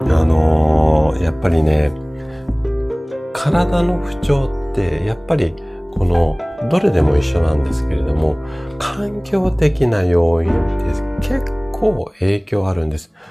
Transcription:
0.00 3.03 C3 medium
0.00 3.04 C4 medium
0.06 0.70 C2 loud
0.06 3.06 E4 medium
0.06 2.64 A#4 medium
0.74 2.44 A#1 medium
2.49 2.88 A1 medium
2.65 2.89 G4 medium
2.90 3.08 A#4 medium
3.11 3.34 C5 medium
3.37 3.77 E5 medium
3.50 4.17 G1 loud
3.50 6.95 G3 medium
3.50 6.96 D4 medium
3.55 6.97 F4 medium
3.55 6.12 A#4 medium
4.23 5.92 F1 loud
5.96 6.35 E1 loud
6.14 6.38 G5 medium
6.39 6.56 E5 medium
6.58 6.81 D5 medium
6.85 7.05 A#4 medium
6.99 7.66 C2 loud
6.99 10.43 C3 medium
6.99 10.44 C4 medium
7.04 10.46 E4 medium
7.04 10.47 A#4 medium
7.70 9.40 A#1 medium
9.44 9.83 A1 medium
10.45 11.99 G3 medium
10.45 11.99 D4 medium
10.50 11.14 G1 loud
10.50 11.99 F4 medium
10.50 11.99 A#4 medium
11.18 11.99 F1 loud

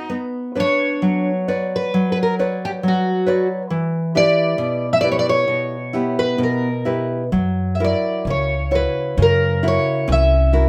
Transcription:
0.10 1.00 B3 medium
0.55 1.30 D4 soft
0.55 1.29 B4 soft
0.55 1.29 C#5 soft
0.60 1.69 C#5 medium
1.02 1.91 F#3 medium
1.48 2.21 B4 soft
1.48 2.21 C#5 soft
1.48 2.21 D5 medium
1.76 2.11 B4 medium
1.94 2.81 F#3 medium
2.12 2.18 B4 medium
2.23 2.34 A#4 medium
2.39 3.10 B4 soft
2.39 3.10 C#5 soft
2.39 3.10 D5 soft
2.65 2.70 G4 medium
2.83 3.68 F#3 medium
2.88 3.47 F#4 medium
3.27 3.61 B4 soft
3.27 3.62 C#5 soft
3.27 3.62 D5 medium
3.70 4.55 E3 medium
4.15 4.85 E4 soft
4.15 4.85 G4 soft
4.15 4.86 B4 medium
4.15 4.93 D5 medium
4.58 5.45 B2 medium
4.93 5.00 E5 medium
5.01 5.75 E4 soft
5.01 5.75 G4 soft
5.01 5.76 B4 medium
5.01 5.08 D5 medium
5.12 5.18 C#5 medium
5.19 5.26 D5 medium
5.29 6.21 C#5 medium
5.48 6.36 B2 medium
5.93 6.68 B3 soft
5.93 6.67 E4 soft
5.93 6.68 G4 soft
6.19 6.41 B4 medium
6.38 7.29 B2 medium
6.43 7.07 A#4 medium
6.85 7.23 E4 soft
6.85 7.23 G4 soft
6.85 7.23 B4 soft
7.32 7.92 F#2 medium
7.32 8.22 F#3 medium
7.75 7.80 E5 soft
7.80 8.53 E4 soft
7.80 8.53 F#4 soft
7.80 8.53 A#4 medium
7.84 8.29 D5 medium
8.25 8.85 C#2 medium
8.25 9.15 C#3 medium
8.30 8.75 C#5 medium
8.71 9.44 E4 soft
8.71 9.44 F#4 soft
8.71 9.44 C#5 medium
8.75 9.16 B4 medium
9.17 9.76 F#2 medium
9.17 10.05 C#3 medium
9.22 9.66 A#4 medium
9.63 10.34 E4 medium
9.63 10.34 F#4 soft
9.63 10.35 A#4 medium
9.68 10.07 C#5 medium
10.08 10.66 C2 medium
10.08 10.69 C#4 medium
10.12 10.69 E5 medium
10.53 10.69 E4 soft
10.53 10.69 F#4 soft
10.53 10.69 A#4 medium

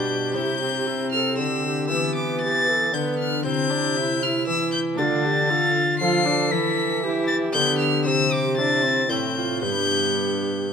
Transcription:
0.00 0.37 G2 medium
0.00 0.34 B2 medium
0.00 0.38 B2 medium
0.00 0.36 B3 medium
0.00 0.36 D4 medium
0.00 0.34 G4 medium
0.00 0.88 G4 medium
0.00 0.33 G6 loud
0.33 1.40 C3 medium
0.33 1.93 C3 medium
0.33 1.34 C4 medium
0.33 1.35 E4 medium
0.33 0.61 E4 medium
0.33 1.36 G4 medium
0.33 1.11 G6 loud
0.62 1.88 C4 medium
0.87 1.13 E4 medium
1.12 1.40 A4 medium
1.12 1.37 F6 loud
1.35 1.91 D3 medium
1.35 1.92 D3 medium
1.35 1.90 C4 medium
1.35 1.88 E4 medium
1.35 1.89 G4 medium
1.35 1.87 E6 loud
1.39 1.65 G4 medium
1.66 2.41 G4 medium
1.87 2.95 E3 medium
1.87 3.45 B3 medium
1.87 2.91 B3 medium
1.87 3.41 E4 medium
1.87 3.43 G4 medium
1.87 2.14 E6 loud
1.92 3.47 E3 medium
2.15 2.41 D6 loud
2.41 2.70 G4 medium
2.41 2.95 A6 loud
2.68 2.95 A4 medium
2.93 3.47 D3 medium
2.93 3.44 D3 medium
2.93 3.44 B3 medium
2.93 3.46 B4 medium
2.93 3.18 G6 loud
3.19 3.44 F6 loud
3.42 4.45 C3 medium
3.42 5.01 C3 medium
3.42 4.99 C4 medium
3.42 3.72 C4 medium
3.42 4.99 E4 medium
3.42 4.76 E4 medium
3.42 5.00 G4 medium
3.42 4.24 G6 loud
3.70 3.98 D4 medium
3.97 4.21 E4 medium
4.22 4.99 E4 medium
4.22 4.47 F6 loud
4.47 4.97 E3 medium
4.47 5.01 E3 medium
4.47 4.71 E6 loud
4.72 4.80 G6 loud
4.95 6.54 D3 medium
4.95 5.71 D3 loud
4.95 6.52 A3 medium
4.95 5.51 D4 medium
4.95 6.53 F4 medium
4.95 5.03 G4 medium
4.95 6.54 D5 medium
4.95 5.98 A6 loud
5.02 5.26 F4 medium
5.25 5.52 G4 medium
5.50 6.00 F4 medium
5.50 5.83 A4 medium
5.99 6.49 F3 medium
5.99 6.54 F3 medium
5.99 6.27 F4 loud
5.99 7.05 A4 medium
5.99 6.52 C7 loud
6.25 6.53 D4 loud
6.51 7.53 E3 medium
6.51 8.09 E3 medium
6.51 8.01 E4 medium
6.51 7.02 E4 medium
6.51 8.08 B4 medium
6.51 7.27 B6 loud
7.03 7.54 E4 medium
7.03 8.60 G4 medium
7.27 7.35 A6 loud
7.52 8.08 D3 medium
7.52 8.09 D3 medium
7.52 8.08 B3 loud
7.52 7.78 G6 loud
7.78 8.04 F6 loud
8.03 9.64 C3 medium
8.03 9.11 C3 medium
8.03 8.59 C4 medium
8.03 9.07 E4 medium
8.03 9.08 C5 medium
8.03 8.33 E6 loud
8.32 8.57 D6 loud
8.57 8.84 D4 medium
8.57 9.10 E4 medium
8.57 9.10 A6 loud
8.83 9.08 C4 medium
9.08 9.64 A2 medium
9.08 9.65 A2 medium
9.08 9.63 C4 medium
9.08 9.64 E4 medium
9.08 9.39 E4 medium
9.08 9.64 C5 medium
9.08 9.61 G6 loud
9.37 9.65 F4 medium
9.60 10.73 G2 medium
9.60 10.73 B3 medium
9.60 10.73 D4 medium
9.60 10.73 G4 medium
9.60 10.73 B4 medium
9.60 10.66 G6 loud

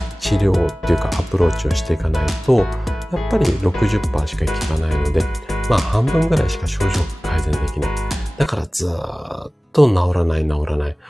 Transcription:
0.00 0.13 A1 loud
0.11 closed hi-hat soft
0.25 0.71 A1 medium
0.25 0.39 A3 medium
0.25 0.39 E4 medium
0.25 0.39 G#4 medium
0.40 closed hi-hat soft
0.54 0.68 A3 medium
0.54 0.68 E4 medium
0.54 0.68 B4 medium
0.54 kick medium
0.54 closed hi-hat medium
0.69 closed hi-hat medium
0.83 1.29 A1 loud
0.83 1.10 A3 medium
0.83 1.10 E4 medium
0.83 1.11 B4 medium
0.98 closed hi-hat medium
1.12 kick loud
1.12 snare medium
1.12 clap loud
1.12 closed hi-hat medium
1.27 closed hi-hat soft
1.41 1.88 A1 medium
1.41 1.55 A3 medium
1.41 1.55 E4 medium
1.41 1.55 B4 medium
1.56 closed hi-hat soft
1.70 1.91 A3 medium
1.70 1.91 E4 medium
1.70 1.91 C#5 medium
1.70 kick loud
1.70 closed hi-hat medium
1.85 closed hi-hat medium
2.00 2.46 A1 loud
2.14 2.35 A3 medium
2.14 2.35 E4 medium
2.14 2.35 B4 loud
2.14 closed hi-hat medium
2.29 kick loud
2.29 snare medium
2.29 clap loud
2.29 closed hi-hat medium
2.44 closed hi-hat medium
2.58 3.04 A1 loud
2.58 2.71 A3 medium
2.58 2.72 E4 medium
2.58 2.72 F#4 medium
2.72 closed hi-hat soft
2.87 3.01 A3 medium
2.87 3.01 E4 medium
2.87 3.01 B4 medium
2.87 kick medium
2.87 closed hi-hat medium
3.02 closed hi-hat medium
3.16 3.62 A1 loud
3.16 3.43 A3 medium
3.16 3.43 E4 medium
3.16 3.44 G#4 medium
3.31 closed hi-hat medium
3.45 kick loud
3.45 snare medium
3.45 clap loud
3.45 closed hi-hat medium
3.60 closed hi-hat soft
3.74 4.21 G#1 medium
3.74 4.33 G#3 medium
3.74 4.33 F#4 medium
3.74 4.33 B4 loud
3.89 closed hi-hat medium
4.04 kick loud
4.04 closed hi-hat medium
4.04 shaker medium
4.18 closed hi-hat medium
4.18 shaker medium
4.33 4.79 G#1 loud
4.33 shaker medium
4.47 4.68 G#3 medium
4.47 4.68 F#4 medium
4.47 4.68 B4 loud
4.47 closed hi-hat medium
4.47 shaker medium
4.62 kick loud
4.62 snare medium
4.62 clap loud
4.62 closed hi-hat medium
4.62 shaker medium
4.76 closed hi-hat soft
4.76 shaker soft
4.91 5.37 G#1 loud
4.91 5.04 G#3 medium
4.91 5.05 F#4 medium
4.91 5.05 B4 medium
4.91 shaker medium
5.05 closed hi-hat soft
5.05 shaker medium
5.20 5.34 G#3 medium
5.20 5.34 F#4 medium
5.20 5.34 B4 medium
5.20 kick medium
5.20 closed hi-hat medium
5.20 shaker medium
5.35 closed hi-hat medium
5.35 shaker medium
5.49 5.96 G#1 loud
5.49 5.76 G#3 medium
5.49 5.76 F#4 medium
5.49 5.77 B4 medium
5.49 shaker medium
5.64 closed hi-hat medium
5.64 shaker medium
5.78 kick loud
5.78 snare medium
5.78 clap loud
5.78 closed hi-hat medium
5.78 shaker medium
5.93 closed hi-hat soft
5.93 shaker soft
6.07 6.54 G#1 medium
6.07 6.21 G#3 medium
6.07 6.21 F#4 medium
6.07 6.21 B4 medium
6.07 shaker medium
6.22 closed hi-hat soft
6.22 shaker medium
6.36 6.57 G#3 medium
6.36 6.57 F#4 medium
6.36 6.57 A#4 loud
6.36 kick loud
6.36 closed hi-hat medium
6.36 shaker medium
6.51 closed hi-hat medium
6.51 shaker medium
6.66 7.12 G#1 medium
6.66 shaker medium
6.80 7.01 G#3 medium
6.80 7.01 F#4 medium
6.80 7.01 B4 medium
6.80 closed hi-hat medium
6.80 shaker medium
6.95 kick loud
6.95 snare medium
6.95 clap loud
6.95 closed hi-hat medium
6.95 shaker medium
7.10 closed hi-hat medium
7.10 shaker soft
7.24 7.70 G#1 loud
7.24 7.38 G#3 medium
7.24 7.38 F#4 medium
7.24 7.38 B4 medium
7.24 7.51 F#5 medium
7.24 shaker soft
7.38 closed hi-hat soft
7.38 shaker medium
7.53 7.67 G#3 medium
7.53 7.67 F#4 medium
7.53 7.67 B4 medium
7.53 7.80 G#5 medium
7.53 kick loud
7.53 closed hi-hat medium
7.53 shaker medium
7.68 closed hi-hat medium
7.68 shaker medium
7.82 8.29 G#1 loud
7.82 8.09 G#3 medium
7.82 8.10 F#4 medium
7.82 8.10 B4 medium
7.82 8.09 A#5 medium
7.82 shaker medium
7.97 closed hi-hat medium
7.97 shaker medium
8.11 kick loud
8.11 snare medium
8.11 clap loud
8.11 closed hi-hat medium
8.11 shaker medium
8.26 closed hi-hat soft
8.26 shaker soft
8.40 8.46 G#1 medium
8.40 8.46 G#3 medium
8.40 8.46 F#4 medium
8.40 8.46 B4 medium
8.40 8.46 B5 medium
8.40 shaker medium

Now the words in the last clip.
治療っていうかアプローチをしていかないと、やっぱり60%しか効かないので、まあ半分ぐらいしか症状が改善できない。だからずーっと治らない治らない。